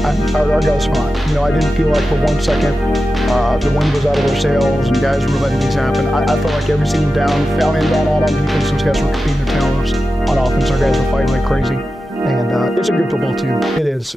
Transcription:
Already playing: F1 F4
0.10 G3 A#3
0.14 D#4 G4
0.28 closed hi-hat
0.62 closed hi-hat
0.93 G3 A#3 D#4 F4, closed hi-hat
1.15 snare
1.28 closed hi-hat
1.43 G3 A#3
1.47 D#4 F4
1.61 closed hi-hat
1.94 snare, closed hi-hat
2.27 closed hi-hat
2.48 snare
2.61 closed hi-hat
2.76 G3 A#3
2.80 D#4 G4
2.95 closed hi-hat
3.15 snare
3.28 closed hi-hat
3.59 G1 G3 A#3 D4 F4, closed hi-hat
3.81 snare
3.95 closed hi-hat
4.09 G3 A#3
4.13 D4 F4, snare
4.28 closed hi-hat
4.61 closed hi-hat
4.94 closed hi-hat
5.13 closed hi-hat
5.28 open hi-hat
5.42 G3 A#3
5.47 D4 G4
5.61 closed hi-hat
5.95 closed hi-hat
6.25 G3 A#3 D4 F4, closed hi-hat
6.47 snare
6.61 closed hi-hat
6.75 G3 A#3
6.80 D4 F4
6.94 closed hi-hat
7.28 snare, closed hi-hat
7.61 closed hi-hat
7.81 snare
7.94 closed hi-hat
8.09 G3 A#3
8.13 D4 G4
8.27 closed hi-hat
8.47 snare
8.61 closed hi-hat
8.92 F1 G3 A#3 D#4 F4, closed hi-hat
9.14 snare
9.28 closed hi-hat
9.42 G3 A#3
9.47 D#4 F4, snare
9.61 closed hi-hat
9.94 closed hi-hat
10.27 closed hi-hat
10.46 closed hi-hat
10.61 open hi-hat
10.76 G3 A#3
10.80 D#4 G4
10.94 closed hi-hat
11.28 closed hi-hat
11.60 G3 A#3 D#4 F4
12.09 G3 A#3
12.14 D#4 F4
13.26 G3 A#3 D#4 F4
13.44 G3 A#3 D#4 F4
13.62 snare

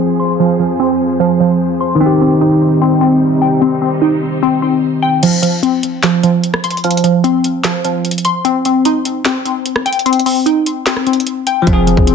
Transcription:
Already playing: F2 F3 C4 G#4 C5
0.20 C6
0.40 F3
0.60 F3
0.80 C4
1.20 F3
1.40 F3
1.81 C6
1.95 D#3
2.00 C3 G3 C4 D#4
2.06 G4
2.21 C4
2.41 D#4
2.81 C4
3.01 C4
3.41 G5
3.62 C4
3.82 C4
4.02 D#4
4.43 C4
4.62 C4
5.02 G5
5.23 F3, closed hi-hat, crash
5.42 F3, closed hi-hat
5.63 C4, closed hi-hat
5.83 closed hi-hat
6.03 F3, snare, clap, closed hi-hat
6.23 F3, closed hi-hat
6.44 closed hi-hat
6.54 cross-stick
6.64 C6, closed hi-hat
6.71 closed hi-hat
6.77 closed hi-hat
6.84 F3, closed hi-hat
6.91 closed hi-hat
6.97 closed hi-hat
7.04 F3, closed hi-hat
7.24 C4, closed hi-hat
7.44 closed hi-hat
7.64 F3, snare, clap, closed hi-hat
7.85 F3, closed hi-hat
8.05 closed hi-hat
8.11 closed hi-hat
8.18 closed hi-hat
8.25 C6, closed hi-hat
8.45 C4, closed hi-hat
8.65 C4, closed hi-hat
8.85 D#4, closed hi-hat
9.05 closed hi-hat
9.25 C4, snare, clap, closed hi-hat
9.45 C4, closed hi-hat
9.66 closed hi-hat
9.76 cross-stick
9.86 G5, closed hi-hat
9.93 closed hi-hat
9.99 closed hi-hat
10.06 C4, closed hi-hat
10.13 closed hi-hat
10.19 closed hi-hat
10.26 C4, open hi-hat
10.46 D#4, closed hi-hat
10.66 closed hi-hat
10.86 C4, snare, clap, closed hi-hat
10.97 cross-stick
11.07 C4, closed hi-hat
11.13 closed hi-hat
11.20 closed hi-hat
11.27 closed hi-hat
11.47 G5, closed hi-hat
11.62 F3
11.67 F1 F3 C4, kick, closed hi-hat
11.73 G#4
11.87 F3, closed hi-hat
11.97 F1, kick
12.07 C4, closed hi-hat

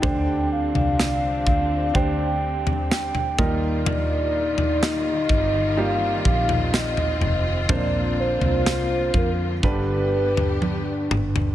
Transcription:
Already playing: G3
0.02 D2 D3 C4 D4 G4 C5 G5, kick, floor tom
0.52 F5
0.75 C2, floor tom
0.99 snare
1.46 D2, kick
1.94 D2 D4 G4 C5 G5, kick
2.67 floor tom
2.91 G5, snare
3.15 floor tom
3.38 D#2 A#2 D#3 G3 A#3 D#4 F4 A#4, kick, floor tom
3.86 D5, floor tom
4.58 floor tom
4.83 D#5, snare
5.29 G1 C4, kick
5.77 G3 A#3 D#4 F4 G4 F5
6.25 A#1 F5, kick
6.49 floor tom
6.74 D#5, snare
6.97 floor tom
7.20 F1, floor tom
7.68 A#1 D3 A#3 C4 D4 F4 C5 D5, kick, floor tom
8.20 C5
8.41 C2, floor tom
8.66 C5, snare
9.14 F2 A#4, kick
9.63 G1 G2 D3 G3 B3 D4 G4 B4, kick
10.37 floor tom
10.62 D4, high tom
11.11 G1, mid tom
11.36 floor tom

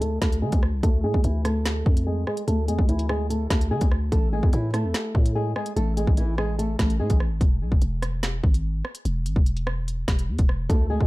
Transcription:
Already playing: D2
0.01 A3 A4, closed hi-hat
0.22 D2 A3 A4, kick, snare
0.32 closed hi-hat
0.42 D3 G#3 G#4
0.52 D2, kick, closed hi-hat
0.63 cross-stick
0.73 C2
0.83 D2 A3 A4, kick, closed hi-hat
1.04 A2 G#3 G#4
1.14 D2, kick
1.24 D2 E3 E4, closed hi-hat
1.45 A3 A4, cross-stick, closed hi-hat
1.66 snare, closed hi-hat
1.86 F2, kick
1.97 closed hi-hat
2.07 G#3 G#4
2.27 G#3 G#4, cross-stick
2.37 closed hi-hat
2.48 D2 A3 A4, closed hi-hat
2.68 F2 G#3 G#4, closed hi-hat
2.79 D2, kick
2.89 E3 E4, closed hi-hat
2.99 closed hi-hat
3.09 G#3 G#4, cross-stick
3.30 A3 A4, closed hi-hat
3.50 D2 A3 A4, kick, snare
3.61 closed hi-hat
3.71 D3 G#3 G#4
3.81 D2, kick, closed hi-hat
3.92 cross-stick
4.12 A1 A3 A4, kick, closed hi-hat
4.33 G#3 G#4
4.43 E2, kick
4.53 A2 E3 E4, closed hi-hat
4.74 A3 A4, cross-stick, closed hi-hat
4.84 E2
4.94 snare, closed hi-hat
5.15 A2, kick
5.26 closed hi-hat
5.35 G#3 G#4
5.56 G#3 G#4, cross-stick
5.66 closed hi-hat
5.76 A1 A3 A4, closed hi-hat
5.97 G#3 G#4, closed hi-hat
6.07 A1, kick
6.17 E3 E4, closed hi-hat
6.38 G#3 G#4, cross-stick
6.59 A3 A4, closed hi-hat
6.79 A1 A3 A4, kick, snare
6.90 closed hi-hat
7.00 A2 G#3 G#4
7.10 A1, kick, closed hi-hat
7.20 cross-stick
7.31 G#1
7.41 E1, kick, closed hi-hat
7.61 B1
7.72 E1, kick
7.82 E1, closed hi-hat
8.02 cross-stick, closed hi-hat
8.23 snare, closed hi-hat
8.44 G#1, kick
8.54 closed hi-hat
8.85 cross-stick
8.95 closed hi-hat
9.05 E1, closed hi-hat
9.26 G#1, closed hi-hat
9.36 E1, kick
9.46 closed hi-hat
9.57 closed hi-hat
9.67 cross-stick
9.88 closed hi-hat
10.08 E1, kick, snare
10.19 closed hi-hat
10.29 E2
10.39 E1, kick, closed hi-hat
10.49 cross-stick
10.70 D2 A3 A4, kick, closed hi-hat
10.90 G#3 G#4
11.00 A2, kick

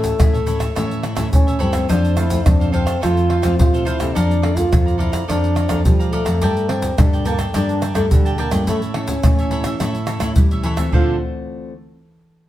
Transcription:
Already playing: A2 E3 A3 C#4 E4 A4 C#5 E5
0.04 pandeiro, shaker, surdo
0.19 A2 E3 A3 C#4, pandeiro, tamborim, shaker, surdo
0.33 A4 C#5 E5, pandeiro, shaker
0.46 E3 A3 C#4 E4 A4 C#5 E5, pandeiro, shaker
0.59 A4 C#5 E5, pandeiro, tamborim, shaker, surdo
0.75 A2 E3 A3 C#4 E4 A4 C#5 E5, pandeiro, tamborim, shaker, surdo
0.91 pandeiro, shaker
1.03 E4 A4 C#5 E5, pandeiro, tamborim, shaker
1.15 A2 E3 A3 C#4 E4 A4 C#5 E5, pandeiro, tamborim, shaker, surdo
1.33 A2 E3 C#4, pandeiro, shaker, surdo
1.47 A4 C#5 E5, pandeiro, shaker
1.59 G2 C4 E4 A4 C#5 E5, pandeiro
1.72 F3 A3 C4 A4 C#5 E5, pandeiro, tamborim, shaker, surdo
1.89 F2 D4 F4 A4 C5 F5, pandeiro, shaker, surdo
2.05 pandeiro, shaker
2.16 F3 A3 C4 E4 F4 A4 C5 F5, pandeiro, tamborim, shaker
2.30 F3 A3 C4, pandeiro, shaker, surdo
2.46 F2 C3 F3 A3 C4 D4, pandeiro, tamborim, shaker, surdo
2.60 A4 C5 F5, pandeiro, shaker
2.72 C4 F4 A4 C5 F5, pandeiro, surdo
2.86 A4 C5 F5, pandeiro, tamborim, shaker, surdo
3.01 F2 F3 A3 C4 F4 A4 C5 F5, pandeiro, tamborim, shaker, surdo
3.17 pandeiro, shaker
3.29 F4 A4 C5 F5, pandeiro, tamborim
3.42 F2 F3 A3 C4 F4 A4 C5 F5, pandeiro, tamborim, shaker, surdo
3.59 C3 F4, pandeiro, shaker, surdo
3.73 A4 C5 F5, pandeiro, shaker
3.85 E4 F4 A4 C5 F5, pandeiro, shaker
3.98 C3 A#3 D4 A4 C5 F5, pandeiro, tamborim, shaker, surdo
4.15 F2 F3 D4 A4 D5 F5 A#5, pandeiro, shaker, surdo
4.31 pandeiro, shaker
4.42 A#3 D4 A4 D5 F5 A#5, pandeiro, tamborim
4.56 A#3 D4 F4 A4, pandeiro, shaker, surdo
4.72 F2 F3 A#3 D4 A4, pandeiro, tamborim, shaker, surdo
4.86 D5 F5 A#5, pandeiro, shaker
4.98 E4 A4 D5 F5 A#5, pandeiro, surdo
5.12 D5 F5 A#5, pandeiro, tamborim, shaker, surdo
5.28 F2 F3 A#3 D4 A4 D5 F5 A#5, pandeiro, tamborim, shaker, surdo
5.44 pandeiro, shaker
5.55 A4 D5 F5 A#5, pandeiro, tamborim, shaker
5.69 F2 A#3 D4 A4 D5 F5 A#5, pandeiro, tamborim, shaker, surdo
5.85 F3 G3, pandeiro, shaker, surdo
5.99 D5 F5 A#5, pandeiro, shaker
6.12 A3 A4 D5 F5 A#5, pandeiro
6.25 F2 D4 A4 D5 F5 A#5, pandeiro, tamborim, shaker, surdo
6.41 G2 G3 A#4 D5 G5 A5, pandeiro, shaker, surdo
6.57 pandeiro, shaker
6.68 A#3 C4 D4 A4 A#4 D5 G5 A5, pandeiro, tamborim
6.82 pandeiro, shaker, surdo
6.98 G2 D3 A#3 D4 A4, pandeiro, tamborim, shaker, surdo
7.13 D5 G5 A5, pandeiro, shaker
7.25 A#3 D4 A4 A#4 D5 G5 A5, pandeiro, shaker
7.38 D5 G5 A5, pandeiro, tamborim, shaker, surdo
7.54 G2 G3 A#3 D4 A4 A#4 D5 G5 A5, pandeiro, tamborim, shaker, surdo
7.69 pandeiro, shaker
7.81 A#4 D5 G5 A5, pandeiro, tamborim, shaker
7.94 G2 A3 A#3 D4 A4 A#4 D5 G5 A5, pandeiro, tamborim, shaker, surdo
8.11 D3 G3, pandeiro, shaker, surdo
8.25 D5 G5 A5, pandeiro, shaker
8.38 A#3 A#4 D5 G5 A5, pandeiro
8.51 G2 A3 C#4 E4 D5 G5 A5, pandeiro, tamborim, shaker, surdo
8.67 A2 A3 E4 A4 C#5 E5, pandeiro, shaker, surdo
8.82 pandeiro, shaker
8.94 A3 C#4 E4 A4 C#5 E5, pandeiro, tamborim
9.08 A3 C#4 E4, pandeiro, shaker, surdo
9.23 A2 E3 A3 C#4 E4, pandeiro, tamborim, shaker, surdo
9.39 A4 C#5 E5, pandeiro, shaker
9.51 E4 A4 C#5 E5, pandeiro
9.64 A4 C#5 E5, pandeiro, tamborim, shaker, surdo
9.80 A2 A3 C#4 E4 A4 C#5 E5, pandeiro, tamborim, shaker, surdo
9.95 pandeiro, shaker
10.07 E4 A4 C#5 E5, pandeiro, tamborim, shaker
10.20 A2 A3 C#4 E4 A4 C#5 E5, pandeiro, tamborim, shaker, surdo
10.36 E3 G3, pandeiro, shaker, surdo
10.51 A4 C#5 E5, pandeiro, shaker
10.63 E3 E4 A4 C#5 E5, pandeiro
10.77 A3 C4 F4 A4 C#5 E5, pandeiro, tamborim, shaker, surdo
10.92 D3 A3 C4 D4 F4 A4 C5 F5, surdo

